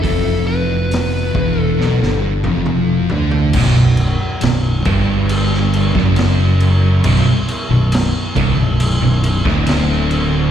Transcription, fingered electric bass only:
\new Staff \with { instrumentName = "Fingered electric bass" } { \clef bass \time 4/4 \key b \minor \tempo 4 = 68 eis,,4. e,,8 b,,16 g,,8 eis,,8. d,8 | b,,,16 b,,,8 r16 b,,,8 g,,4~ g,,16 fis,,4~ fis,,16 | b,,,16 r8 b,,,8 r16 c,,16 b,,,8 b,,,8 d,,4~ d,,16 | }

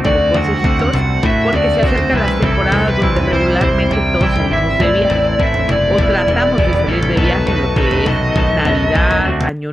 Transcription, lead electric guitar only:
\new Staff \with { instrumentName = "Lead electric guitar" } { \time 4/4 \key b \phrygian \tempo 4 = 101 d''8 fis''4 fis''8 e''8 d''8 c''8 b'8 | a'8. b'8. c''4 g''4 e''8 | d''4 e''8 d''2 a'8 | b'8 b'4 dis''2 r8 | }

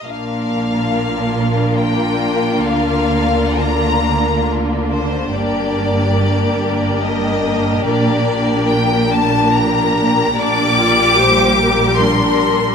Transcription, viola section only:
\new Staff \with { instrumentName = "Viola section" } { \time 3/4 \key bes \major \tempo 4 = 72 << { d'2.~ | d'2. | d'2.~ | d'2. |
\key g \minor d'8 f'8 g'4 d'4 | } \\ { bes2.~ | bes2. | bes2.~ | bes2. |
bes4 g2 | } >> }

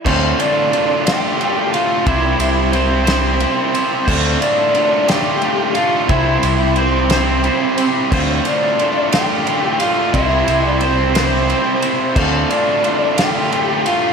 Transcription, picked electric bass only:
\new Staff \with { instrumentName = "Picked electric bass" } { \clef bass \time 6/8 \key d \minor \tempo 4. = 59 d,8 r2 r8 | c,8 c,2 r8 | d,8 r2 r8 | c,8 c,2 r8 |
d,8 r2 r8 | c,8 c,2 r8 | d,8 r2 r8 | }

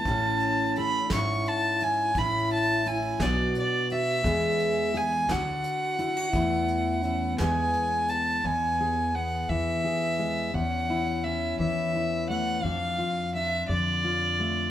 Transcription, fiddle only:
\new Staff \with { instrumentName = "Fiddle" } { \time 6/8 \key e \mixolydian \tempo 4. = 57 a''4 b''8 cis'''8 a''8 gis''8 | b''8 a''8 gis''8 d''8 d''8 e''8~ | e''4 gis''8 fis''4.~ | fis''4. gis''4 a''8 |
gis''4 fis''8 e''4. | fis''4 e''8 e''4 fis''8 | f''4 e''8 d''4. | }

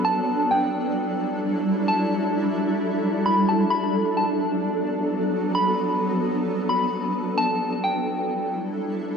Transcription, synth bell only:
\new Staff \with { instrumentName = "Synth bell" } { \time 4/4 \key e \minor \tempo 4 = 131 a''4 g''2 r4 | a''4 r2 b''8 a''8 | b''4 a''2 r4 | b''4 r4. b''4. |
a''4 g''2 r4 | }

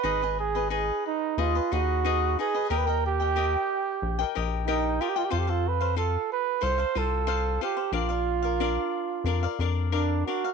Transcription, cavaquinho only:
\new Staff \with { instrumentName = "Cavaquinho" } { \time 4/4 \key aes \dorian \tempo 4 = 91 <ees' aes' ces'' ees''>16 <aes' ces'' ees''>8 <aes' ces'' ees''>16 <ees' aes' ces'' ees''>4 <ees' aes' ces'' ees''>16 <aes' ces'' ees''>16 <ees' aes' ces'' ees''>8 <ees' aes' ces'' ees''>8 <ees' aes' ces'' ees''>16 <aes' ces'' ees''>16 | <g' bes' ees'' g''>16 <bes' ees'' g''>8 <bes' ees'' g''>16 <g' bes' ees'' g''>4~ <g' bes' ees'' g''>16 <bes' ees'' g''>16 <g' bes' ees'' g''>8 <g' bes' ees'' g''>8 <g' bes' ees'' g''>16 <bes' ees'' g''>16 | <f' a' c'' f''>16 <a' c'' f''>8 <a' c'' f''>16 <f' a' f''>4 <f' a' c'' f''>16 <a' c'' f''>16 <f' a' c'' f''>8 <f' a' c'' f''>8 <f' a' c'' f''>16 <a' c'' f''>16 | <d' bes' d'' f''>16 <bes' d'' f''>8 <bes' d'' f''>16 <d' bes' d'' f''>4 <d' bes' d'' f''>16 <bes' d'' f''>16 <d' bes' d'' f''>8 <d' bes' d'' f''>8 <d' bes' d'' f''>16 <bes' d'' f''>16 | }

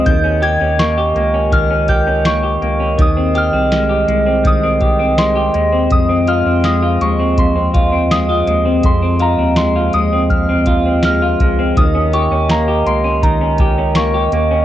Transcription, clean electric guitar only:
\new Staff \with { instrumentName = "Clean electric guitar" } { \time 4/4 \key f \minor \tempo 4 = 82 ees16 des'16 g'16 des'16 bes16 g'16 bes16 des'16 ees16 des'16 g'16 des'16 bes16 g'16 bes16 des'16 | ees16 c'16 g'16 c'16 aes16 g'16 aes16 c'16 ees16 c'16 g'16 c'16 aes16 g'16 aes16 c'16 | f,16 c'16 f'16 c'16 aes16 f'16 aes16 c'16 f,16 c'16 f'16 c'16 aes16 f'16 aes16 c'16 | f,16 c'16 f'16 c'16 aes16 f'16 aes16 c'16 f,16 c'16 f'16 c'16 aes16 f'16 aes16 c'16 |
ees16 des'16 g'16 des'16 bes16 g'16 bes16 des'16 ees16 des'16 g'16 des'16 bes16 g'16 bes16 des'16 | }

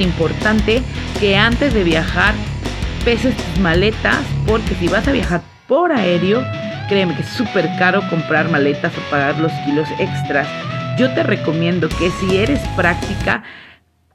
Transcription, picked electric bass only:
\new Staff \with { instrumentName = "Picked electric bass" } { \clef bass \time 4/4 \key cis \phrygian \tempo 4 = 162 cis,,4 d,,8 gis,,8 cis,,8 e,,8 cis,,8 cis,,8 | a,,8 fis,,4 cis,,8 gis,,8 cis,,8 g,,8 e,,8 | cis,,4 d,,8 gis,,8 cis,,8 e,,8 cis,,8 cis,,8 | a,,8 fis,,4 cis,,8 r2 |
r1 | r1 | r1 | r1 |
cis,,8 cis,,8 cis,,8 cis,,8 gis,,8 cis,,8 cis,,8 ais,,8 | }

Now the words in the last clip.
importante que antes de viajar peses tus maletas, porque si vas a viajar por aéreo, créeme que es súper caro comprar maletas o pagar los kilos extras. Yo te recomiendo que si eres práctica,